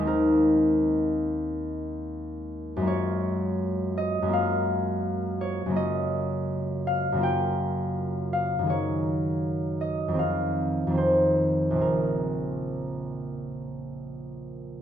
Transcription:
0, 0, Header, 1, 2, 480
1, 0, Start_track
1, 0, Key_signature, -5, "minor"
1, 0, Tempo, 689655
1, 51, Time_signature, 4, 2, 24, 8
1, 1491, Tempo, 729927
1, 6291, Tempo, 769231
1, 7251, Tempo, 842697
1, 9433, End_track
2, 0, Start_track
2, 0, Title_t, "Harp"
2, 0, Program_c, 0, 46
2, 0, Note_on_c, 0, 39, 52
2, 0, Note_on_c, 0, 56, 44
2, 0, Note_on_c, 0, 58, 39
2, 0, Note_on_c, 0, 73, 76
2, 0, Note_on_c, 0, 75, 80
2, 0, Note_on_c, 0, 77, 80
2, 13, Note_on_c, 0, 60, 41
2, 36, Note_on_c, 0, 63, 46
2, 50, Note_on_c, 0, 70, 67
2, 312, Note_off_c, 0, 77, 0
2, 741, Note_off_c, 0, 58, 0
2, 780, Note_off_c, 0, 73, 0
2, 1900, Note_on_c, 0, 42, 57
2, 1909, Note_off_c, 0, 56, 0
2, 1917, Note_on_c, 0, 56, 43
2, 1934, Note_on_c, 0, 58, 45
2, 1951, Note_on_c, 0, 65, 46
2, 1953, Note_off_c, 0, 39, 0
2, 1969, Note_off_c, 0, 60, 0
2, 1972, Note_on_c, 0, 73, 79
2, 1980, Note_off_c, 0, 63, 0
2, 1988, Note_off_c, 0, 75, 0
2, 2694, Note_off_c, 0, 70, 0
2, 2696, Note_on_c, 0, 75, 79
2, 2851, Note_off_c, 0, 42, 0
2, 2859, Note_on_c, 0, 42, 54
2, 2871, Note_off_c, 0, 56, 0
2, 2879, Note_on_c, 0, 56, 43
2, 2889, Note_off_c, 0, 58, 0
2, 2897, Note_on_c, 0, 58, 43
2, 2904, Note_off_c, 0, 65, 0
2, 2912, Note_on_c, 0, 65, 46
2, 2932, Note_on_c, 0, 77, 83
2, 3103, Note_off_c, 0, 75, 0
2, 3632, Note_off_c, 0, 73, 0
2, 3640, Note_on_c, 0, 73, 67
2, 3796, Note_off_c, 0, 42, 0
2, 3804, Note_on_c, 0, 42, 49
2, 3821, Note_on_c, 0, 49, 45
2, 3829, Note_off_c, 0, 58, 0
2, 3837, Note_on_c, 0, 58, 42
2, 3847, Note_off_c, 0, 65, 0
2, 3855, Note_on_c, 0, 65, 43
2, 3871, Note_off_c, 0, 56, 0
2, 3872, Note_on_c, 0, 75, 79
2, 4592, Note_off_c, 0, 77, 0
2, 4600, Note_on_c, 0, 77, 78
2, 4757, Note_off_c, 0, 42, 0
2, 4765, Note_on_c, 0, 42, 47
2, 4773, Note_off_c, 0, 49, 0
2, 4781, Note_on_c, 0, 49, 42
2, 4791, Note_off_c, 0, 58, 0
2, 4799, Note_on_c, 0, 58, 43
2, 4810, Note_off_c, 0, 65, 0
2, 4818, Note_on_c, 0, 65, 40
2, 4837, Note_on_c, 0, 79, 72
2, 5092, Note_off_c, 0, 75, 0
2, 5552, Note_off_c, 0, 77, 0
2, 5560, Note_on_c, 0, 77, 66
2, 5722, Note_off_c, 0, 42, 0
2, 5730, Note_on_c, 0, 42, 50
2, 5747, Note_on_c, 0, 51, 42
2, 5759, Note_off_c, 0, 58, 0
2, 5767, Note_on_c, 0, 58, 38
2, 5783, Note_on_c, 0, 68, 42
2, 5794, Note_off_c, 0, 73, 0
2, 5795, Note_off_c, 0, 49, 0
2, 5802, Note_on_c, 0, 73, 71
2, 5814, Note_off_c, 0, 65, 0
2, 5823, Note_off_c, 0, 77, 0
2, 5824, Note_off_c, 0, 79, 0
2, 6520, Note_on_c, 0, 75, 65
2, 6690, Note_on_c, 0, 41, 45
2, 6701, Note_off_c, 0, 51, 0
2, 6708, Note_on_c, 0, 51, 35
2, 6725, Note_on_c, 0, 60, 36
2, 6734, Note_off_c, 0, 68, 0
2, 6742, Note_on_c, 0, 68, 36
2, 6746, Note_off_c, 0, 42, 0
2, 6758, Note_on_c, 0, 77, 70
2, 6764, Note_off_c, 0, 58, 0
2, 6780, Note_off_c, 0, 73, 0
2, 7174, Note_off_c, 0, 41, 0
2, 7182, Note_on_c, 0, 41, 43
2, 7192, Note_off_c, 0, 51, 0
2, 7200, Note_on_c, 0, 51, 36
2, 7207, Note_off_c, 0, 60, 0
2, 7215, Note_on_c, 0, 60, 36
2, 7225, Note_off_c, 0, 68, 0
2, 7233, Note_on_c, 0, 68, 35
2, 7247, Note_on_c, 0, 72, 62
2, 7664, Note_on_c, 0, 34, 44
2, 7681, Note_on_c, 0, 49, 35
2, 7689, Note_off_c, 0, 60, 0
2, 7696, Note_on_c, 0, 60, 32
2, 7703, Note_off_c, 0, 68, 0
2, 7710, Note_on_c, 0, 68, 32
2, 7711, Note_off_c, 0, 41, 0
2, 7719, Note_off_c, 0, 51, 0
2, 7726, Note_on_c, 0, 70, 55
2, 7740, Note_off_c, 0, 75, 0
2, 9022, Note_off_c, 0, 77, 0
2, 9433, Note_off_c, 0, 34, 0
2, 9433, Note_off_c, 0, 49, 0
2, 9433, Note_off_c, 0, 60, 0
2, 9433, Note_off_c, 0, 68, 0
2, 9433, Note_off_c, 0, 70, 0
2, 9433, Note_off_c, 0, 72, 0
2, 9433, End_track
0, 0, End_of_file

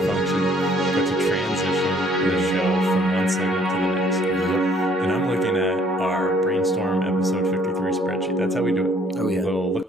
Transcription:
0, 0, Header, 1, 3, 480
1, 0, Start_track
1, 0, Key_signature, -6, "major"
1, 0, Tempo, 500000
1, 9435, End_track
2, 0, Start_track
2, 0, Title_t, "Ambient pad"
2, 0, Program_c, 0, 92
2, 0, Note_on_c, 0, 54, 79
2, 0, Note_on_c, 0, 61, 69
2, 0, Note_on_c, 0, 68, 72
2, 0, Note_on_c, 0, 70, 87
2, 1887, Note_off_c, 0, 68, 0
2, 1923, Note_on_c, 0, 66, 70
2, 5662, Note_off_c, 0, 66, 0
2, 5662, Note_off_c, 0, 70, 0
2, 5663, Note_off_c, 0, 54, 0
2, 5663, Note_off_c, 0, 61, 0
2, 5702, Note_on_c, 0, 68, 69
2, 5702, Note_on_c, 0, 70, 86
2, 5703, Note_on_c, 0, 54, 76
2, 5703, Note_on_c, 0, 61, 70
2, 9435, Note_off_c, 0, 54, 0
2, 9435, Note_off_c, 0, 61, 0
2, 9435, Note_off_c, 0, 68, 0
2, 9435, Note_off_c, 0, 70, 0
2, 9435, End_track
3, 0, Start_track
3, 0, Title_t, "808-style bass"
3, 0, Program_c, 1, 38
3, 33, Note_on_c, 1, 30, 111
3, 1176, Note_off_c, 1, 30, 0
3, 1214, Note_on_c, 1, 30, 104
3, 1894, Note_off_c, 1, 30, 0
3, 9435, End_track
0, 0, End_of_file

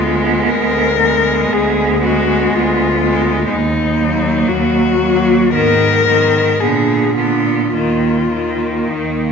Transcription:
0, 0, Header, 1, 5, 480
1, 0, Start_track
1, 0, Key_signature, -6, "minor"
1, 0, Tempo, 1156069
1, 205, Tempo, 1034483
1, 685, Tempo, 990099
1, 1645, Time_signature, 4, 2, 24, 8
1, 2125, Tempo, 1039861
1, 2605, Tempo, 1104972
1, 3565, Tempo, 1147228
1, 4221, End_track
2, 0, Start_track
2, 0, Title_t, "Cello"
2, 0, Program_c, 0, 42
2, 0, Note_on_c, 0, 65, 54
2, 202, Note_on_c, 0, 70, 60
2, 208, Note_off_c, 0, 65, 0
2, 684, Note_on_c, 0, 68, 51
2, 691, Note_off_c, 0, 70, 0
2, 927, Note_off_c, 0, 68, 0
2, 929, Note_on_c, 0, 66, 60
2, 1178, Note_on_c, 0, 65, 60
2, 1185, Note_off_c, 0, 66, 0
2, 1638, Note_off_c, 0, 65, 0
2, 1641, Note_on_c, 0, 63, 63
2, 2122, Note_on_c, 0, 66, 57
2, 2129, Note_off_c, 0, 63, 0
2, 2601, Note_off_c, 0, 66, 0
2, 2603, Note_on_c, 0, 70, 74
2, 3069, Note_on_c, 0, 68, 51
2, 3075, Note_off_c, 0, 70, 0
2, 3308, Note_off_c, 0, 68, 0
2, 3311, Note_on_c, 0, 65, 44
2, 3555, Note_off_c, 0, 65, 0
2, 3558, Note_on_c, 0, 65, 45
2, 4048, Note_on_c, 0, 63, 31
2, 4055, Note_off_c, 0, 65, 0
2, 4221, Note_off_c, 0, 63, 0
2, 4221, End_track
3, 0, Start_track
3, 0, Title_t, "Cello"
3, 0, Program_c, 1, 42
3, 0, Note_on_c, 1, 59, 39
3, 438, Note_off_c, 1, 59, 0
3, 449, Note_on_c, 1, 59, 36
3, 920, Note_off_c, 1, 59, 0
3, 926, Note_on_c, 1, 59, 38
3, 1398, Note_off_c, 1, 59, 0
3, 1407, Note_on_c, 1, 59, 39
3, 1639, Note_off_c, 1, 59, 0
3, 1872, Note_on_c, 1, 58, 44
3, 2345, Note_off_c, 1, 58, 0
3, 2360, Note_on_c, 1, 58, 38
3, 2600, Note_off_c, 1, 58, 0
3, 2609, Note_on_c, 1, 59, 35
3, 2835, Note_off_c, 1, 59, 0
3, 2838, Note_on_c, 1, 59, 30
3, 3069, Note_off_c, 1, 59, 0
3, 3072, Note_on_c, 1, 59, 34
3, 3309, Note_off_c, 1, 59, 0
3, 3312, Note_on_c, 1, 59, 29
3, 3557, Note_off_c, 1, 59, 0
3, 3568, Note_on_c, 1, 58, 26
3, 3804, Note_off_c, 1, 58, 0
3, 3806, Note_on_c, 1, 58, 27
3, 4221, Note_off_c, 1, 58, 0
3, 4221, End_track
4, 0, Start_track
4, 0, Title_t, "Cello"
4, 0, Program_c, 2, 42
4, 0, Note_on_c, 2, 56, 35
4, 440, Note_off_c, 2, 56, 0
4, 449, Note_on_c, 2, 56, 36
4, 920, Note_off_c, 2, 56, 0
4, 929, Note_on_c, 2, 56, 40
4, 1400, Note_off_c, 2, 56, 0
4, 1406, Note_on_c, 2, 56, 41
4, 1638, Note_off_c, 2, 56, 0
4, 1880, Note_on_c, 2, 54, 37
4, 2349, Note_off_c, 2, 54, 0
4, 2356, Note_on_c, 2, 54, 39
4, 2598, Note_off_c, 2, 54, 0
4, 2602, Note_on_c, 2, 51, 35
4, 2834, Note_off_c, 2, 51, 0
4, 2837, Note_on_c, 2, 51, 33
4, 3072, Note_off_c, 2, 51, 0
4, 3078, Note_on_c, 2, 50, 33
4, 3312, Note_off_c, 2, 50, 0
4, 3318, Note_on_c, 2, 50, 30
4, 3560, Note_off_c, 2, 50, 0
4, 3565, Note_on_c, 2, 51, 25
4, 3802, Note_off_c, 2, 51, 0
4, 3806, Note_on_c, 2, 51, 27
4, 4221, Note_off_c, 2, 51, 0
4, 4221, End_track
5, 0, Start_track
5, 0, Title_t, "Cello"
5, 0, Program_c, 3, 42
5, 0, Note_on_c, 3, 38, 43
5, 149, Note_off_c, 3, 38, 0
5, 200, Note_on_c, 3, 38, 40
5, 627, Note_off_c, 3, 38, 0
5, 681, Note_on_c, 3, 38, 43
5, 1115, Note_off_c, 3, 38, 0
5, 1172, Note_on_c, 3, 38, 47
5, 1589, Note_off_c, 3, 38, 0
5, 1643, Note_on_c, 3, 39, 52
5, 2066, Note_off_c, 3, 39, 0
5, 2121, Note_on_c, 3, 39, 42
5, 2545, Note_off_c, 3, 39, 0
5, 2602, Note_on_c, 3, 44, 39
5, 3022, Note_off_c, 3, 44, 0
5, 3076, Note_on_c, 3, 46, 39
5, 3504, Note_off_c, 3, 46, 0
5, 3561, Note_on_c, 3, 39, 32
5, 3988, Note_off_c, 3, 39, 0
5, 4042, Note_on_c, 3, 39, 28
5, 4221, Note_off_c, 3, 39, 0
5, 4221, End_track
0, 0, End_of_file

